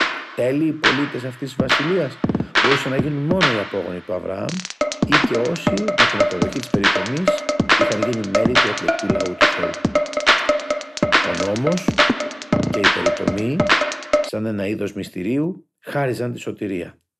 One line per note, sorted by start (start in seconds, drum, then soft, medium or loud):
0.85 clap loud
1.60 kick loud
1.70 clap loud
2.24 kick loud
2.29 kick medium
2.35 kick medium
2.40 kick medium
2.56 clap loud
2.63 clap medium
2.70 clap medium
2.99 kick medium
3.31 kick loud
3.42 clap loud
4.49 closed hi-hat medium
4.52 closed hi-hat soft
4.54 closed hi-hat soft
4.57 closed hi-hat soft
4.60 closed hi-hat medium
4.62 closed hi-hat soft
4.65 closed hi-hat medium
4.68 closed hi-hat soft
4.70 closed hi-hat medium
4.81 cross-stick medium
4.81 closed hi-hat soft
4.92 closed hi-hat medium
5.02 kick loud
5.02 closed hi-hat soft
5.13 clap loud
5.24 closed hi-hat soft
5.24 percussion blips medium
5.35 cross-stick medium
5.35 closed hi-hat loud
5.45 closed hi-hat soft
5.56 closed hi-hat medium
5.67 kick loud
5.67 cross-stick medium
5.67 closed hi-hat soft
5.77 closed hi-hat loud
5.88 cross-stick medium
5.88 closed hi-hat soft
5.99 clap loud
5.99 closed hi-hat medium
6.10 closed hi-hat soft
6.20 cross-stick medium
6.20 closed hi-hat loud
6.31 closed hi-hat soft
6.42 kick medium
6.42 cross-stick medium
6.42 closed hi-hat medium
6.53 closed hi-hat soft
6.56 closed hi-hat soft
6.60 closed hi-hat soft
6.63 closed hi-hat medium
6.67 closed hi-hat soft
6.70 kick loud
6.70 closed hi-hat soft
6.74 closed hi-hat soft
6.85 clap loud
6.85 closed hi-hat medium
6.95 cross-stick medium
6.95 closed hi-hat soft
7.06 closed hi-hat medium
7.17 closed hi-hat soft
7.28 cross-stick medium
7.28 closed hi-hat medium
7.38 closed hi-hat soft
7.49 cross-stick medium
7.49 closed hi-hat loud
7.60 kick medium
7.60 closed hi-hat soft
7.70 clap loud
7.70 closed hi-hat medium
7.81 cross-stick medium
7.81 closed hi-hat soft
7.92 closed hi-hat loud
8.03 cross-stick medium
8.03 closed hi-hat soft
8.13 closed hi-hat medium
8.24 closed hi-hat soft
8.35 cross-stick medium
8.35 closed hi-hat medium
8.45 kick loud
8.45 closed hi-hat soft
8.56 cross-stick medium
8.56 clap loud
8.56 closed hi-hat medium
8.67 closed hi-hat soft
8.78 closed hi-hat loud
8.88 cross-stick medium
8.88 closed hi-hat soft
8.99 closed hi-hat medium
9.10 kick loud
9.10 cross-stick soft
9.10 closed hi-hat soft
9.15 cross-stick soft
9.20 cross-stick soft
9.20 closed hi-hat loud
9.26 cross-stick soft
9.26 closed hi-hat soft
9.42 cross-stick medium
9.42 clap loud
9.42 closed hi-hat medium
9.53 closed hi-hat soft
9.63 cross-stick medium
9.74 closed hi-hat soft
9.85 kick medium
9.85 closed hi-hat medium
9.95 cross-stick medium
9.95 closed hi-hat soft
10.06 closed hi-hat soft
10.13 cross-stick soft
10.13 closed hi-hat medium
10.20 closed hi-hat medium
10.28 clap loud
10.28 closed hi-hat medium
10.38 closed hi-hat soft
10.49 cross-stick medium
10.49 closed hi-hat medium
10.60 closed hi-hat soft
10.70 cross-stick medium
10.70 closed hi-hat medium
10.81 closed hi-hat soft
10.97 closed hi-hat medium
11.03 kick medium
11.03 cross-stick medium
11.03 closed hi-hat soft
11.13 clap loud
11.13 closed hi-hat medium
11.24 cross-stick soft
11.24 closed hi-hat soft
11.29 cross-stick soft
11.35 closed hi-hat soft
11.37 cross-stick soft
11.37 closed hi-hat medium
11.40 closed hi-hat medium
11.43 closed hi-hat medium
11.45 closed hi-hat soft
11.56 closed hi-hat medium
11.67 cross-stick soft
11.72 closed hi-hat soft
11.77 closed hi-hat medium
11.88 kick loud
11.88 closed hi-hat soft
11.91 closed hi-hat soft
11.94 closed hi-hat soft
11.96 cross-stick medium
11.96 clap loud
11.96 closed hi-hat soft
11.99 closed hi-hat medium
12.10 closed hi-hat soft
12.10 percussion blips medium
12.20 cross-stick soft
12.20 closed hi-hat medium
12.31 closed hi-hat soft
12.42 closed hi-hat medium
12.53 kick loud
12.53 cross-stick medium
12.53 closed hi-hat soft
12.56 kick medium
12.60 kick medium
12.60 closed hi-hat medium
12.63 kick medium
12.67 kick soft
12.70 kick soft
12.70 cross-stick soft
12.70 closed hi-hat soft
12.85 clap loud
12.85 closed hi-hat medium
13.06 cross-stick medium
13.06 closed hi-hat medium
13.17 closed hi-hat soft
13.28 kick medium
13.28 cross-stick medium
13.28 closed hi-hat medium
13.38 closed hi-hat soft
13.60 kick loud
13.60 cross-stick medium
13.60 closed hi-hat soft
13.67 clap loud
13.67 closed hi-hat soft
13.70 closed hi-hat medium
13.74 closed hi-hat soft
13.81 cross-stick medium
13.81 closed hi-hat soft
13.92 closed hi-hat medium
14.03 closed hi-hat soft
14.13 cross-stick medium
14.13 closed hi-hat medium
14.24 closed hi-hat soft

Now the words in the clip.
Τέλει οι πολίτες αυτής της βασιλείας μπορούσαν να γίνουν μόνο οι απόγονοι του Αβραάμ ή και όσοι με την αποδοχή της περιτομής είχαν γίνει μέλη του εκλεκτού λαού του Θεού. Ο νόμος και η περιτομή σαν ένα είδος μυστηρίου χάριζαν τη σωτηρία.